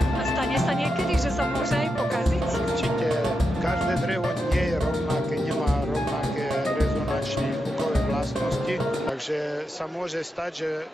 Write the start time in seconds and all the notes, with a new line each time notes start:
Already playing: A3 C4 F4 A4 C5 F5 A5
0.01 C3, pandeiro, maracas, surdo
0.13 A4 C5 F5, pandeiro, tamborim, maracas
0.25 A3 C4 F4 A4 C5 F5 A5, pandeiro, tamborim
0.29 F4
0.40 A4 C5 F5, pandeiro, maracas, surdo
0.55 F3 A3 C4 F4 A4 C5 F5 G5, pandeiro, tamborim, maracas, surdo
0.70 A4 C5 F5, pandeiro, maracas
0.83 F5, muted cavaquinho stroke, pandeiro, tamborim, maracas
0.98 A3 C4 F4 A4 C5 F5, pandeiro, tamborim, maracas, surdo
1.13 C3, pandeiro, maracas, surdo
1.28 A3 C4 F4 A4 C5 F5, pandeiro, maracas, surdo
1.40 F4 A4 C5 F5, pandeiro
1.54 A3 D4 F4 A4 C5 F5, pandeiro, tamborim, maracas, surdo
1.70 A#2 A#4 D5 F5 A5, pandeiro, maracas, surdo
1.85 D5 F5 A5, pandeiro, maracas
1.95 D5, pandeiro, tamborim
2.00 muted cavaquinho stroke
2.10 A3 D4 F4 C5 F5 A5, pandeiro, maracas
2.15 D5
2.26 F2, pandeiro, maracas, surdo
2.42 D5 F5 A5, pandeiro, tamborim, maracas
2.54 A3 D4 F4 A#4 D5 F5 A5, pandeiro, tamborim
2.68 D5 F5 A5, pandeiro, maracas, surdo
2.83 A#2 A3 D4 F4 A#4 D5 F5 A5, pandeiro, tamborim, maracas, surdo
2.98 D5 F5 A5, pandeiro, maracas
3.11 muted cavaquinho stroke, pandeiro, tamborim, maracas
3.24 A3 D4 F4 D5 F5 A5, pandeiro, tamborim, maracas, surdo
3.40 F2, pandeiro, maracas, surdo
3.54 A3 D4 F4 D5 F5 A5, pandeiro, maracas, surdo
3.66 A#4 D5 F5, pandeiro, surdo
3.70 A5
3.81 A#3 D4 F4 F5 A5, pandeiro, tamborim, maracas, surdo
3.85 D5
3.96 A#2, pandeiro, maracas, surdo
4.11 pandeiro, maracas
4.24 D5, pandeiro, tamborim
4.37 A#3 D4 F4 C5, pandeiro, maracas
4.52 F2, pandeiro, maracas, surdo
4.67 pandeiro, maracas
4.81 A#3 D4 F4 A#4, pandeiro, tamborim, maracas, surdo
4.94 pandeiro, maracas
5.10 D#3 A#3 C4 G4, pandeiro, tamborim, maracas, surdo
5.24 pandeiro, maracas
5.37 A#3 C4 G4, pandeiro
5.51 pandeiro, tamborim, maracas
5.67 A#2, pandeiro, maracas, surdo
5.82 A#3 C4 G4, pandeiro, maracas
5.95 G#5, pandeiro, maracas
6.07 pandeiro, tamborim, maracas
6.23 C#3 B3 F4 G#4, pandeiro, maracas, surdo
6.38 pandeiro, maracas
6.51 F5, pandeiro, tamborim, maracas
6.65 B3 F4 G#4 D#5, pandeiro, maracas
6.80 G#2, pandeiro, maracas, surdo
6.95 pandeiro, maracas
7.08 B3 F4 G#4 C#5, pandeiro, tamborim
7.22 pandeiro, maracas
7.37 D#3 A#3 C#4 G4, pandeiro, tamborim, maracas, surdo
7.52 pandeiro, maracas
7.65 A#3 C#4 G4, pandeiro
7.79 pandeiro, tamborim, maracas
7.94 A#2 D#5, pandeiro, maracas, surdo
8.09 A#3 C#4 G4 C#5, pandeiro, maracas
8.23 pandeiro, maracas
8.35 C5, pandeiro, tamborim, maracas
8.51 D3 A#3 F4 G#4, pandeiro, maracas, surdo
8.66 pandeiro, maracas
8.78 A#3 F4 G#4 A#4, pandeiro, tamborim
8.94 pandeiro, maracas